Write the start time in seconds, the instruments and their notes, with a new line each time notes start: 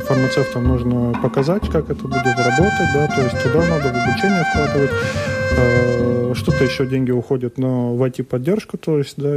0.04 dizi D5, taiko high, high woodblock
0.16 dizi C5, taiko high, high woodblock
0.28 taiko high
0.41 taiko high, high woodblock
0.53 taiko high, high woodblock
0.65 taiko, taiko high, high woodblock
0.78 taiko high
0.90 taiko high, high woodblock
1.02 taiko high, high woodblock
1.14 taiko rim, taiko high, high woodblock
1.27 taiko high
1.38 taiko rim, taiko high, high woodblock
1.50 taiko high, high woodblock
1.62 taiko, taiko high, high woodblock
1.76 taiko high
1.88 taiko high
1.99 taiko high, high woodblock
2.11 dizi F5, taiko high, high woodblock
2.24 dizi G5, taiko high
2.36 dizi F5, taiko high, high woodblock
2.48 dizi G5, taiko high, high woodblock
2.60 dizi G5, taiko, taiko low-mid, taiko mid, taiko high, high woodblock
2.73 taiko high
2.85 taiko low-mid, taiko mid, taiko high, high woodblock
2.96 taiko low-mid, taiko mid, taiko high, high woodblock
3.09 dizi F5, taiko low-mid, taiko mid, taiko high, high woodblock
3.21 dizi D5, taiko low-mid, taiko mid, taiko high
3.33 dizi C5, taiko low-mid, taiko mid, taiko high, high woodblock
3.45 dizi A#4, taiko low-mid, taiko mid, taiko high, high woodblock
3.57 dizi C5, taiko, taiko high, high woodblock
3.69 dizi D5, taiko high
3.81 dizi F5, taiko high, high woodblock
3.93 dizi F5, taiko high, high woodblock
4.05 dizi G5, taiko low-mid, taiko mid, taiko high, high woodblock
4.17 dizi G5, taiko high
4.29 dizi F5, taiko high
4.42 dizi G5, taiko high, high woodblock
4.54 dizi F5, taiko, taiko low-mid, taiko mid, taiko high, high woodblock
4.66 dizi D5, taiko low-mid, taiko mid, taiko high
4.78 dizi C5, taiko high, high woodblock
4.90 dizi A#4, taiko low-mid, taiko mid, taiko high, high woodblock
5.02 dizi C5, taiko low-mid, taiko mid, taiko high, high woodblock
5.14 dizi D5, taiko low-mid, taiko mid, taiko high
5.26 dizi C5, taiko low-mid, taiko mid, taiko high, high woodblock
5.39 taiko low-mid, taiko mid, taiko high, high woodblock
5.51 taiko, taiko low-mid, taiko mid, taiko high, high woodblock
5.63 taiko high
5.76 taiko low-mid, taiko mid, taiko high, high woodblock
5.88 taiko high, high woodblock
6.00 taiko low-mid, taiko mid, taiko high, high woodblock
6.12 taiko high
6.24 taiko high, high woodblock
6.36 taiko low-mid, taiko mid, taiko high, high woodblock
6.48 dizi C5, taiko, taiko low-mid, taiko mid, taiko high, high woodblock